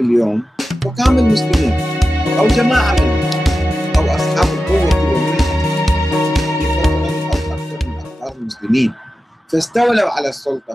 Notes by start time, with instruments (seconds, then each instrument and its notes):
0.59 snare
0.70 high tom
0.82 mid tom
1.05 fingered electric bass D#2, string section D#3 F#3 C#4 F#4 F#5, reed electric piano D#3 D#4 F#4 A#4 C#5, kick, closed hi-hat
1.30 fingered electric bass D#3, open hi-hat
1.42 closed hi-hat
1.53 fingered electric bass D#2, kick, snare, closed hi-hat
1.67 fingered electric bass D#2
1.78 fingered electric bass D#3, open hi-hat
1.91 closed hi-hat
2.02 fingered electric bass D#2, kick, closed hi-hat
2.25 reed electric piano D#3 D#4 F#4 A#4 C5, fingered electric bass D#3, open hi-hat
2.32 reed electric piano C#5
2.38 closed hi-hat
2.49 fingered electric bass D#3, kick, snare, closed hi-hat
2.74 fingered electric bass C#2, open hi-hat
2.86 closed hi-hat
2.97 fingered electric bass D#2, reed electric piano D#3 D#4 E4 A#4 C#5, kick, closed hi-hat
3.04 reed electric piano F#4
3.22 fingered electric bass D#3, open hi-hat
3.34 closed hi-hat
3.46 fingered electric bass D#2, kick, snare, closed hi-hat
3.59 fingered electric bass D#2
3.70 fingered electric bass D#3, open hi-hat
3.84 closed hi-hat
3.95 fingered electric bass D#2, kick, closed hi-hat
4.18 reed electric piano D#3 D#4 F#4 A#4 C#5, fingered electric bass D#3, open hi-hat
4.31 closed hi-hat
4.36 string section A#3 A#4
4.42 fingered electric bass D#3, string section B3 B4, kick, snare, closed hi-hat
4.51 string section C#4 C#5
4.58 string section D#4 D#5
4.67 fingered electric bass C#2, string section E4 E5, open hi-hat
4.75 string section F#4 F#5
4.79 string section G#4 G#5, closed hi-hat
4.89 fingered electric bass D#2, reed electric piano D#3 D#4 F#4 A#4 C#5, string section A#4 A#5, kick, closed hi-hat
5.15 fingered electric bass D#3, open hi-hat
5.27 closed hi-hat
5.39 fingered electric bass D#2, kick, snare, closed hi-hat
5.52 fingered electric bass D#2
5.64 fingered electric bass D#3, open hi-hat
5.77 closed hi-hat
5.88 fingered electric bass D#2, kick, closed hi-hat
6.12 reed electric piano D#3 D#4 F#4 A#4 C#5, fingered electric bass D#3, open hi-hat
6.25 closed hi-hat
6.35 fingered electric bass D#3, kick, snare, closed hi-hat
6.60 fingered electric bass C#2, open hi-hat
6.73 closed hi-hat
6.84 fingered electric bass D#2, reed electric piano D#3 D#4 F#4 A#4 C#5, kick, closed hi-hat
7.08 fingered electric bass D#3, open hi-hat
7.21 closed hi-hat
7.32 fingered electric bass D#2, kick, snare, closed hi-hat
7.46 fingered electric bass D#2
7.57 fingered electric bass D#3, open hi-hat
7.70 closed hi-hat
7.81 fingered electric bass D#2, kick, closed hi-hat
8.04 reed electric piano D#3 D#4 E4 A#4 C#5, fingered electric bass D#3, open hi-hat
8.11 reed electric piano F#4
8.18 closed hi-hat
8.29 fingered electric bass D#3, reed electric piano C#5, kick, snare
8.42 high tom
8.53 fingered electric bass C#2, reed electric piano F#5, mid tom
8.66 floor tom